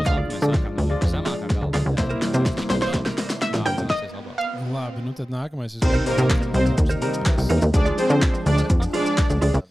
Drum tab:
CC |----------------|----------------|----------------|x---------------|
HH |x-o-x-o-x-o-x-o-|x-o-x-o-x-o-x-o-|----------------|x-o-x-o-x-o-x-o-|
SH |----------------|xxxxxxxxxxxxxxxx|----------------|xxxxxxxxxxxxxxxx|
CP |----------------|----------------|----------------|----x-------x---|
SD |o---o---o-o-o-o-|o-o-oooooooooo--|o---------------|----o-------o---|
BD |o---o---o---o---|o---o---o-------|o---------------|o---o---o---o---|

CC |----------------|
HH |x-o-x-o-x-o-x-o-|
SH |xxxxxxxxxxxxxxxx|
CP |----x-------x---|
SD |----o-------o---|
BD |o---o---o---o---|